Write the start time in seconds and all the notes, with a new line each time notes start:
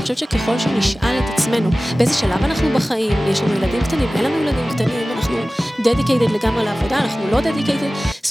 0.33 A2 E3 A3, kick, open hi-hat
0.66 G2 D3 G3, snare, open hi-hat
0.85 muted distorted electric guitar stroke, kick
1.02 G3 D4 G4, kick, open hi-hat
1.20 kick
1.37 D3 A3 D4, snare, open hi-hat
1.55 A2 E3
1.71 E2 B2 E3, kick, open hi-hat
1.90 E2 B2
2.06 G2 D3 G3, snare, open hi-hat
2.24 kick
2.40 E2 B2 E3, kick, open hi-hat
2.57 D3 A3 D4, kick
2.78 muted distorted electric guitar stroke, snare, open hi-hat
3.09 G2 D3 G3, kick, open hi-hat
3.46 E2 B2 E3, snare, open hi-hat
3.63 A#2 F3 A#3, kick
3.80 E2 B2 E3, kick, open hi-hat
3.99 kick
4.15 G2 D3 G3, snare, open hi-hat
4.51 E2 B2 E3, kick, open hi-hat
4.68 E2 B2 C#5
4.78 E5
4.86 D3 A3 D4 D5, snare, open hi-hat
5.16 B4
5.23 E2 B2 E3 C#5, kick, open hi-hat
5.49 C#5
5.59 B4, snare, open hi-hat
5.85 C#5
5.93 E2 B2, kick, open hi-hat
6.10 E2 B2
6.20 B4
6.27 muted distorted electric guitar stroke, snare, open hi-hat
6.45 E2 B2 E3, kick
6.56 B4
6.64 G#4, open hi-hat
6.81 G2 D3 G3, kick
6.98 D3 A3 D4, snare, open hi-hat
7.33 A2 E3 A3, kick, open hi-hat
7.50 A2 E3 C#5
7.58 D5
7.67 G2 D3 G3, snare, open hi-hat
7.93 C#5
8.04 A2 E3 A3, kick, open hi-hat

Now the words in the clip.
חושבת שככל שנשאל את עצמנו, באיזה שלב אנחנו בחיים, יש לנו ילדים קטנים, אין לנו ילדים קטנים, אנחנו dedicated לגמרי לעבודה, אנחנו לא dedicated, זאת